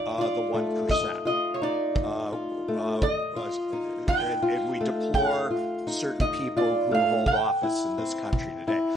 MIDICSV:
0, 0, Header, 1, 4, 480
1, 0, Start_track
1, 0, Tempo, 708383
1, 2046, Time_signature, 12, 3, 24, 8
1, 6069, End_track
2, 0, Start_track
2, 0, Title_t, "Resonator guitar played with a steel bar"
2, 0, Program_c, 0, 25
2, 0, Note_on_c, 0, 74, 81
2, 134, Note_off_c, 0, 74, 0
2, 142, Note_on_c, 0, 74, 68
2, 612, Note_off_c, 0, 74, 0
2, 615, Note_on_c, 0, 75, 92
2, 851, Note_off_c, 0, 75, 0
2, 859, Note_on_c, 0, 75, 79
2, 1045, Note_on_c, 0, 73, 64
2, 1051, Note_off_c, 0, 75, 0
2, 1090, Note_off_c, 0, 73, 0
2, 1105, Note_on_c, 0, 74, 83
2, 2050, Note_off_c, 0, 74, 0
2, 2053, Note_on_c, 0, 75, 90
2, 2770, Note_on_c, 0, 79, 99
2, 2791, Note_off_c, 0, 75, 0
2, 3485, Note_off_c, 0, 79, 0
2, 3487, Note_on_c, 0, 77, 93
2, 4181, Note_off_c, 0, 77, 0
2, 4208, Note_on_c, 0, 75, 90
2, 4452, Note_off_c, 0, 75, 0
2, 4454, Note_on_c, 0, 74, 86
2, 4699, Note_off_c, 0, 74, 0
2, 4706, Note_on_c, 0, 77, 84
2, 4926, Note_off_c, 0, 77, 0
2, 4929, Note_on_c, 0, 79, 88
2, 5623, Note_off_c, 0, 79, 0
2, 6069, End_track
3, 0, Start_track
3, 0, Title_t, "Steel-string acoustic guitar"
3, 0, Program_c, 1, 25
3, 0, Note_on_c, 1, 41, 70
3, 0, Note_on_c, 1, 63, 56
3, 0, Note_on_c, 1, 65, 72
3, 121, Note_off_c, 1, 65, 0
3, 123, Note_on_c, 1, 65, 69
3, 320, Note_off_c, 1, 41, 0
3, 366, Note_on_c, 1, 57, 52
3, 600, Note_on_c, 1, 41, 75
3, 841, Note_off_c, 1, 65, 0
3, 849, Note_on_c, 1, 65, 52
3, 1035, Note_off_c, 1, 41, 0
3, 1087, Note_off_c, 1, 63, 0
3, 1095, Note_on_c, 1, 63, 60
3, 1322, Note_on_c, 1, 41, 72
3, 1568, Note_off_c, 1, 65, 0
3, 1575, Note_on_c, 1, 65, 60
3, 1756, Note_off_c, 1, 41, 0
3, 1806, Note_off_c, 1, 57, 0
3, 1818, Note_on_c, 1, 57, 52
3, 2022, Note_off_c, 1, 63, 0
3, 2022, Note_off_c, 1, 65, 0
3, 2023, Note_off_c, 1, 57, 0
3, 2040, Note_on_c, 1, 41, 67
3, 2280, Note_on_c, 1, 65, 73
3, 2475, Note_off_c, 1, 41, 0
3, 2526, Note_on_c, 1, 63, 63
3, 2759, Note_on_c, 1, 41, 68
3, 2990, Note_off_c, 1, 65, 0
3, 2998, Note_on_c, 1, 65, 68
3, 3195, Note_off_c, 1, 41, 0
3, 3257, Note_on_c, 1, 57, 60
3, 3486, Note_on_c, 1, 41, 78
3, 3723, Note_off_c, 1, 65, 0
3, 3731, Note_on_c, 1, 65, 55
3, 3919, Note_off_c, 1, 41, 0
3, 3967, Note_off_c, 1, 63, 0
3, 3976, Note_on_c, 1, 63, 57
3, 4206, Note_on_c, 1, 41, 76
3, 4441, Note_off_c, 1, 65, 0
3, 4449, Note_on_c, 1, 65, 67
3, 4640, Note_off_c, 1, 41, 0
3, 4676, Note_off_c, 1, 57, 0
3, 4684, Note_on_c, 1, 57, 56
3, 4897, Note_off_c, 1, 57, 0
3, 4900, Note_off_c, 1, 65, 0
3, 4904, Note_off_c, 1, 63, 0
3, 4930, Note_on_c, 1, 48, 76
3, 5171, Note_on_c, 1, 64, 68
3, 5362, Note_off_c, 1, 48, 0
3, 5408, Note_on_c, 1, 60, 56
3, 5643, Note_on_c, 1, 48, 73
3, 5876, Note_off_c, 1, 64, 0
3, 5879, Note_on_c, 1, 64, 72
3, 6069, Note_off_c, 1, 48, 0
3, 6069, Note_off_c, 1, 60, 0
3, 6069, Note_off_c, 1, 64, 0
3, 6069, End_track
4, 0, Start_track
4, 0, Title_t, "Drums"
4, 607, Note_on_c, 9, 36, 60
4, 674, Note_off_c, 9, 36, 0
4, 1327, Note_on_c, 9, 36, 68
4, 1394, Note_off_c, 9, 36, 0
4, 2046, Note_on_c, 9, 36, 69
4, 2114, Note_off_c, 9, 36, 0
4, 2764, Note_on_c, 9, 36, 74
4, 2832, Note_off_c, 9, 36, 0
4, 3483, Note_on_c, 9, 36, 61
4, 3551, Note_off_c, 9, 36, 0
4, 4201, Note_on_c, 9, 36, 72
4, 4269, Note_off_c, 9, 36, 0
4, 4922, Note_on_c, 9, 36, 69
4, 4989, Note_off_c, 9, 36, 0
4, 5643, Note_on_c, 9, 36, 70
4, 5710, Note_off_c, 9, 36, 0
4, 6069, End_track
0, 0, End_of_file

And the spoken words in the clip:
uh, the 1%. Uh, uh, and, and we deplore certain people who hold office in this country today.